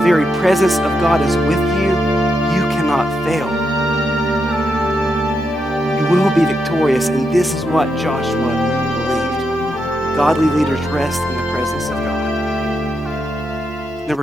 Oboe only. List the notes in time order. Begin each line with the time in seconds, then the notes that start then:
Already playing: A4
0.19 G4
1.27 F4
3.46 A#4
4.52 A4
5.58 G4
7.67 G4
9.78 A4
10.68 A#4
10.85 C5
11.93 G4
13.06 F4